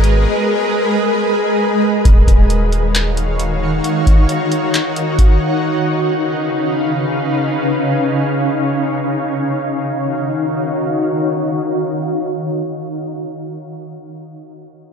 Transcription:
0, 0, Header, 1, 4, 480
1, 0, Start_track
1, 0, Key_signature, -6, "minor"
1, 0, Tempo, 500000
1, 14325, End_track
2, 0, Start_track
2, 0, Title_t, "Ambient pad"
2, 0, Program_c, 0, 92
2, 0, Note_on_c, 0, 56, 85
2, 0, Note_on_c, 0, 68, 77
2, 0, Note_on_c, 0, 70, 76
2, 0, Note_on_c, 0, 71, 78
2, 0, Note_on_c, 0, 75, 80
2, 1932, Note_off_c, 0, 75, 0
2, 1936, Note_off_c, 0, 68, 0
2, 1936, Note_off_c, 0, 70, 0
2, 1937, Note_off_c, 0, 56, 0
2, 1937, Note_off_c, 0, 71, 0
2, 1971, Note_on_c, 0, 66, 78
2, 1972, Note_on_c, 0, 51, 82
2, 1972, Note_on_c, 0, 63, 74
2, 1972, Note_on_c, 0, 73, 78
2, 1972, Note_on_c, 0, 77, 90
2, 3673, Note_off_c, 0, 77, 0
2, 3690, Note_on_c, 0, 78, 90
2, 5375, Note_off_c, 0, 66, 0
2, 5376, Note_off_c, 0, 51, 0
2, 5376, Note_off_c, 0, 73, 0
2, 5392, Note_off_c, 0, 78, 0
2, 5410, Note_on_c, 0, 71, 75
2, 5410, Note_on_c, 0, 77, 93
2, 5411, Note_on_c, 0, 49, 84
2, 5411, Note_on_c, 0, 61, 73
2, 7112, Note_off_c, 0, 71, 0
2, 7128, Note_on_c, 0, 73, 74
2, 8810, Note_off_c, 0, 63, 0
2, 8814, Note_off_c, 0, 77, 0
2, 8815, Note_off_c, 0, 49, 0
2, 8815, Note_off_c, 0, 61, 0
2, 8831, Note_off_c, 0, 73, 0
2, 8846, Note_on_c, 0, 66, 74
2, 8846, Note_on_c, 0, 77, 88
2, 8847, Note_on_c, 0, 51, 85
2, 8847, Note_on_c, 0, 63, 74
2, 8847, Note_on_c, 0, 73, 71
2, 12533, Note_off_c, 0, 66, 0
2, 12533, Note_off_c, 0, 73, 0
2, 12533, Note_off_c, 0, 77, 0
2, 12534, Note_off_c, 0, 51, 0
2, 12534, Note_off_c, 0, 63, 0
2, 14325, End_track
3, 0, Start_track
3, 0, Title_t, "808-style bass"
3, 0, Program_c, 1, 38
3, 0, Note_on_c, 1, 32, 112
3, 251, Note_off_c, 1, 32, 0
3, 1971, Note_on_c, 1, 27, 116
3, 2177, Note_off_c, 1, 27, 0
3, 2185, Note_on_c, 1, 27, 102
3, 3652, Note_off_c, 1, 27, 0
3, 14325, End_track
4, 0, Start_track
4, 0, Title_t, "Drums"
4, 35, Note_on_c, 9, 42, 73
4, 131, Note_off_c, 9, 42, 0
4, 1971, Note_on_c, 9, 36, 106
4, 1971, Note_on_c, 9, 42, 78
4, 2067, Note_off_c, 9, 36, 0
4, 2067, Note_off_c, 9, 42, 0
4, 2185, Note_on_c, 9, 36, 88
4, 2189, Note_on_c, 9, 42, 70
4, 2281, Note_off_c, 9, 36, 0
4, 2285, Note_off_c, 9, 42, 0
4, 2400, Note_on_c, 9, 42, 79
4, 2496, Note_off_c, 9, 42, 0
4, 2616, Note_on_c, 9, 42, 64
4, 2712, Note_off_c, 9, 42, 0
4, 2830, Note_on_c, 9, 42, 76
4, 2835, Note_on_c, 9, 39, 109
4, 2926, Note_off_c, 9, 42, 0
4, 2931, Note_off_c, 9, 39, 0
4, 3046, Note_on_c, 9, 42, 76
4, 3142, Note_off_c, 9, 42, 0
4, 3259, Note_on_c, 9, 42, 75
4, 3355, Note_off_c, 9, 42, 0
4, 3689, Note_on_c, 9, 42, 81
4, 3785, Note_off_c, 9, 42, 0
4, 3905, Note_on_c, 9, 36, 89
4, 3908, Note_on_c, 9, 42, 68
4, 4001, Note_off_c, 9, 36, 0
4, 4004, Note_off_c, 9, 42, 0
4, 4119, Note_on_c, 9, 42, 80
4, 4215, Note_off_c, 9, 42, 0
4, 4335, Note_on_c, 9, 42, 63
4, 4431, Note_off_c, 9, 42, 0
4, 4551, Note_on_c, 9, 42, 76
4, 4556, Note_on_c, 9, 39, 105
4, 4647, Note_off_c, 9, 42, 0
4, 4652, Note_off_c, 9, 39, 0
4, 4766, Note_on_c, 9, 42, 75
4, 4862, Note_off_c, 9, 42, 0
4, 4979, Note_on_c, 9, 36, 90
4, 4979, Note_on_c, 9, 42, 80
4, 5075, Note_off_c, 9, 36, 0
4, 5075, Note_off_c, 9, 42, 0
4, 14325, End_track
0, 0, End_of_file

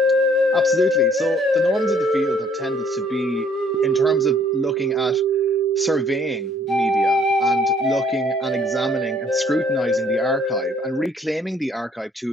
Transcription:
0, 0, Header, 1, 3, 480
1, 0, Start_track
1, 0, Tempo, 500000
1, 10614, End_track
2, 0, Start_track
2, 0, Title_t, "Pan flute"
2, 0, Program_c, 0, 75
2, 0, Note_on_c, 0, 72, 79
2, 1079, Note_on_c, 0, 74, 75
2, 1093, Note_off_c, 0, 72, 0
2, 1303, Note_on_c, 0, 72, 74
2, 1317, Note_off_c, 0, 74, 0
2, 1658, Note_on_c, 0, 69, 81
2, 1673, Note_off_c, 0, 72, 0
2, 2488, Note_on_c, 0, 67, 67
2, 2503, Note_off_c, 0, 69, 0
2, 4345, Note_off_c, 0, 67, 0
2, 6408, Note_on_c, 0, 79, 89
2, 7451, Note_off_c, 0, 79, 0
2, 7451, Note_on_c, 0, 79, 47
2, 7508, Note_on_c, 0, 76, 63
2, 7522, Note_off_c, 0, 79, 0
2, 8084, Note_on_c, 0, 74, 76
2, 8098, Note_off_c, 0, 76, 0
2, 8890, Note_on_c, 0, 72, 69
2, 8905, Note_off_c, 0, 74, 0
2, 10614, Note_off_c, 0, 72, 0
2, 10614, End_track
3, 0, Start_track
3, 0, Title_t, "Singing bowl"
3, 0, Program_c, 1, 14
3, 0, Note_on_c, 1, 62, 47
3, 0, Note_on_c, 1, 67, 34
3, 580, Note_off_c, 1, 62, 0
3, 1242, Note_off_c, 1, 67, 0
3, 3593, Note_on_c, 1, 67, 59
3, 10614, Note_off_c, 1, 67, 0
3, 10614, End_track
0, 0, End_of_file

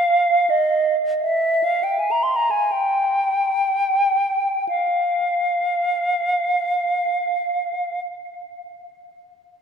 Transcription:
0, 0, Header, 1, 2, 480
1, 0, Start_track
1, 0, Key_signature, -4, "minor"
1, 0, Tempo, 1425178
1, 404, Tempo, 1511335
1, 884, Tempo, 1986755
1, 1364, Time_signature, 4, 2, 24, 8
1, 1364, Tempo, 1643836
1, 2801, End_track
2, 0, Start_track
2, 0, Title_t, "Flute"
2, 0, Program_c, 0, 73
2, 0, Note_on_c, 0, 77, 62
2, 168, Note_on_c, 0, 75, 54
2, 173, Note_off_c, 0, 77, 0
2, 322, Note_off_c, 0, 75, 0
2, 409, Note_on_c, 0, 76, 56
2, 543, Note_on_c, 0, 77, 49
2, 547, Note_off_c, 0, 76, 0
2, 606, Note_on_c, 0, 79, 44
2, 611, Note_off_c, 0, 77, 0
2, 655, Note_on_c, 0, 80, 38
2, 660, Note_off_c, 0, 79, 0
2, 694, Note_on_c, 0, 82, 39
2, 699, Note_off_c, 0, 80, 0
2, 732, Note_on_c, 0, 84, 35
2, 736, Note_off_c, 0, 82, 0
2, 772, Note_on_c, 0, 82, 40
2, 777, Note_off_c, 0, 84, 0
2, 820, Note_on_c, 0, 80, 41
2, 824, Note_off_c, 0, 82, 0
2, 886, Note_on_c, 0, 79, 54
2, 889, Note_off_c, 0, 80, 0
2, 1360, Note_off_c, 0, 79, 0
2, 1361, Note_on_c, 0, 77, 42
2, 2331, Note_off_c, 0, 77, 0
2, 2801, End_track
0, 0, End_of_file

